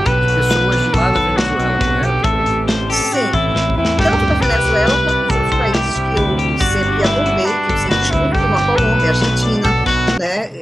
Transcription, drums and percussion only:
0.06 kick, closed hi-hat
0.28 closed hi-hat
0.50 snare, closed hi-hat
0.72 closed hi-hat
0.94 kick, closed hi-hat
1.16 kick, closed hi-hat
1.38 snare, closed hi-hat
1.60 closed hi-hat
1.81 kick, snare, closed hi-hat
2.03 closed hi-hat
2.25 kick, closed hi-hat
2.46 closed hi-hat
2.68 snare, closed hi-hat
2.90 closed hi-hat
3.11 closed hi-hat
3.33 kick, closed hi-hat
3.56 snare
3.70 kick
3.85 snare
3.99 kick, snare
4.13 floor tom
4.28 floor tom
4.43 kick, closed hi-hat, splash
4.65 snare, closed hi-hat
4.87 snare, closed hi-hat
5.08 closed hi-hat
5.30 kick, closed hi-hat
5.52 kick, closed hi-hat
5.74 snare, closed hi-hat
5.95 closed hi-hat
6.17 kick, closed hi-hat
6.39 closed hi-hat
6.60 kick, closed hi-hat
6.82 closed hi-hat
7.04 snare, closed hi-hat
7.26 closed hi-hat
7.47 closed hi-hat
7.69 kick, closed hi-hat
7.91 snare, closed hi-hat
8.12 kick, closed hi-hat
8.34 kick, closed hi-hat
8.56 snare, closed hi-hat
8.78 kick, closed hi-hat
9.00 closed hi-hat
9.21 snare, closed hi-hat
9.43 closed hi-hat
9.64 kick, closed hi-hat
9.86 kick, snare, closed hi-hat
10.07 snare, closed hi-hat

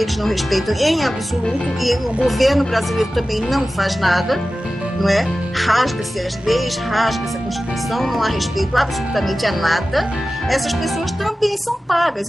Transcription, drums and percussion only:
0.08 bombo low, bombo rim, high conga, long guiro
0.40 bombo rim, high conga, short guiro
0.55 bombo rim, short guiro
0.69 bombo low, bombo rim, high conga, long guiro
1.00 bombo rim, high conga, short guiro
1.16 bombo rim, short guiro
1.31 bombo low, bombo rim, high conga, long guiro
1.61 bombo rim, high conga, short guiro
1.76 bombo rim, short guiro
1.92 bombo low, bombo rim, high conga, long guiro
2.21 bombo rim, high conga, short guiro
2.37 bombo rim, short guiro
2.52 bombo low, bombo rim, high conga, long guiro
2.83 bombo rim, high conga, short guiro
2.98 bombo rim, short guiro
3.13 bombo low, bombo rim, high conga, long guiro
3.43 bombo rim, high conga, short guiro
3.58 bombo rim, short guiro
3.74 high conga, long guiro
4.04 high conga, short guiro
4.20 short guiro
4.34 high conga, long guiro
4.64 high conga, short guiro
4.80 short guiro
4.95 high conga, long guiro
5.25 high conga, short guiro
5.41 short guiro
5.55 high conga, long guiro
5.86 high conga, short guiro
6.01 short guiro
6.17 high conga, long guiro
6.47 high conga, short guiro
6.63 short guiro
6.77 high conga, long guiro
7.08 high conga, short guiro
7.23 short guiro
7.38 high conga, long guiro
7.68 high conga, short guiro
7.83 high conga, short guiro
8.00 long guiro
8.14 low conga
8.30 low conga, short guiro
8.44 low conga, short guiro
8.59 bombo low, bombo rim, high conga, long guiro
8.90 bombo rim, high conga, short guiro
9.05 bombo rim, short guiro
9.20 bombo low, bombo rim, high conga, long guiro
9.51 bombo rim, high conga, short guiro
9.66 bombo rim, short guiro
9.81 bombo low, bombo rim, high conga, long guiro
10.11 bombo rim, high conga, short guiro
10.27 bombo rim, short guiro
10.42 bombo low, bombo rim, high conga, long guiro
10.71 bombo low, bombo rim, high conga, short guiro
10.88 bombo rim, short guiro
11.03 bombo low, bombo rim, high conga, long guiro

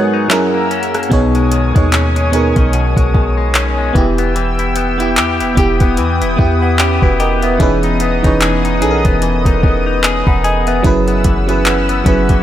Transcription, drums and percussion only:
0.31 clap, closed hi-hat
0.71 closed hi-hat
0.83 closed hi-hat
0.94 cross-stick, closed hi-hat
1.03 closed hi-hat
1.12 kick, closed hi-hat
1.35 closed hi-hat
1.52 closed hi-hat
1.76 kick, closed hi-hat
1.92 clap, closed hi-hat
2.16 closed hi-hat
2.33 closed hi-hat
2.56 kick, closed hi-hat
2.73 closed hi-hat
2.97 kick, closed hi-hat
3.15 kick
3.55 clap, closed hi-hat
3.95 kick, closed hi-hat
4.18 closed hi-hat
4.36 closed hi-hat
4.59 closed hi-hat
4.76 closed hi-hat
5.00 closed hi-hat
5.16 clap, closed hi-hat
5.40 closed hi-hat
5.57 kick, closed hi-hat
5.80 kick, closed hi-hat
5.97 closed hi-hat
6.22 closed hi-hat
6.39 kick
6.79 clap, closed hi-hat
7.02 kick
7.20 closed hi-hat
7.42 closed hi-hat
7.60 kick, closed hi-hat
7.83 closed hi-hat
8.00 closed hi-hat
8.24 kick, closed hi-hat
8.41 clap, closed hi-hat
8.65 closed hi-hat
8.82 closed hi-hat
9.05 kick, closed hi-hat
9.22 closed hi-hat
9.46 kick, closed hi-hat
9.63 kick
10.04 clap, closed hi-hat
10.27 kick
10.44 closed hi-hat
10.67 closed hi-hat
10.84 kick, closed hi-hat
11.08 closed hi-hat
11.24 kick, closed hi-hat
11.49 closed hi-hat
11.65 clap, closed hi-hat
11.89 closed hi-hat
12.06 kick, closed hi-hat
12.29 kick, closed hi-hat

